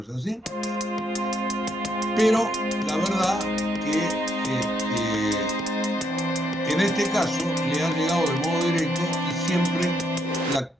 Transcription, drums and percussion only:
0.46 kick loud
0.46 closed hi-hat medium
0.63 closed hi-hat medium
0.81 closed hi-hat medium
0.98 kick medium
1.15 closed hi-hat medium
1.33 closed hi-hat medium
1.50 closed hi-hat medium
1.67 kick medium
1.67 closed hi-hat medium
1.85 kick loud
1.85 closed hi-hat medium
2.02 closed hi-hat medium
2.19 closed hi-hat medium
2.37 kick medium
2.54 closed hi-hat medium
2.71 closed hi-hat medium
2.82 kick medium
2.89 closed hi-hat medium
3.06 closed hi-hat medium
3.23 kick loud
3.23 closed hi-hat medium
3.41 closed hi-hat medium
3.58 closed hi-hat medium
3.76 kick medium
3.93 closed hi-hat medium
4.10 closed hi-hat medium
4.28 closed hi-hat medium
4.45 kick loud
4.45 closed hi-hat medium
4.62 kick loud
4.62 closed hi-hat medium
4.80 closed hi-hat medium
4.97 closed hi-hat medium
5.14 kick medium
5.32 closed hi-hat medium
5.49 closed hi-hat medium
5.59 kick medium
5.66 closed hi-hat medium
5.84 closed hi-hat medium
6.01 kick loud
6.01 closed hi-hat medium
6.18 closed hi-hat medium
6.36 closed hi-hat medium
6.53 kick medium
6.70 closed hi-hat medium
6.88 closed hi-hat medium
7.05 closed hi-hat medium
7.22 kick medium
7.22 closed hi-hat medium
7.40 kick loud
7.40 closed hi-hat medium
7.57 closed hi-hat medium
7.74 closed hi-hat medium
7.92 kick medium
8.09 closed hi-hat medium
8.26 closed hi-hat medium
8.37 kick medium
8.44 closed hi-hat medium
8.61 closed hi-hat medium
8.78 kick loud
8.78 closed hi-hat medium
8.96 closed hi-hat medium
9.13 closed hi-hat medium
9.31 kick medium
9.48 closed hi-hat medium
9.65 closed hi-hat medium
9.83 closed hi-hat medium
10.00 kick medium
10.00 closed hi-hat medium
10.17 kick loud
10.17 closed hi-hat medium
10.35 closed hi-hat medium
10.52 closed hi-hat medium

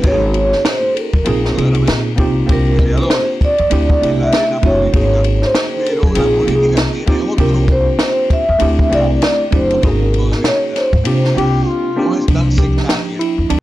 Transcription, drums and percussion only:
0.03 kick medium
0.03 ride medium
0.34 ride soft
0.52 snare soft
0.65 snare loud
0.65 hi-hat pedal medium
0.65 ride medium
0.97 ride medium
1.13 kick medium
1.13 ride soft
1.25 ride medium
1.45 snare soft
1.58 ride medium
1.75 ride medium
1.87 snare loud
1.87 hi-hat pedal soft
1.87 ride medium
2.18 kick medium
2.18 ride medium
2.49 kick loud
2.49 ride medium
2.79 kick medium
2.79 ride soft
2.97 ride soft
3.10 snare loud
3.10 hi-hat pedal medium
3.10 ride medium
3.41 kick medium
3.41 ride medium
3.58 ride soft
3.71 ride medium
3.90 kick medium
4.03 ride medium
4.32 snare loud
4.32 hi-hat pedal soft
4.32 ride medium
4.63 kick medium
4.63 ride medium
4.93 kick loud
4.93 ride medium
5.24 ride medium
5.42 snare soft
5.55 snare loud
5.55 hi-hat pedal medium
5.55 ride medium
5.86 ride medium
6.03 kick medium
6.15 ride medium
6.48 ride medium
6.77 snare loud
6.77 hi-hat pedal soft
6.77 ride medium
7.07 kick medium
7.07 ride medium
7.38 kick loud
7.38 ride medium
7.68 kick medium
7.68 ride medium
7.99 snare loud
7.99 hi-hat pedal medium
7.99 ride medium
8.30 kick medium
8.30 ride medium
8.60 ride medium
8.79 kick medium
8.92 ride medium
9.22 snare loud
9.22 hi-hat pedal soft
9.22 ride medium
9.52 kick medium
9.52 ride medium
9.71 ride soft
9.83 kick loud
9.83 ride medium
10.14 ride soft
10.32 snare soft
10.44 snare loud
10.44 hi-hat pedal medium
10.44 ride medium
10.76 snare soft
10.76 ride medium
10.93 kick loud
10.93 ride soft
11.05 ride medium
11.25 snare soft
11.38 ride medium
12.28 kick medium
12.28 ride medium
12.58 kick medium
12.58 ride soft
12.77 snare soft
12.89 snare medium
12.89 hi-hat pedal medium
12.89 ride medium
13.21 ride medium
13.50 ride medium

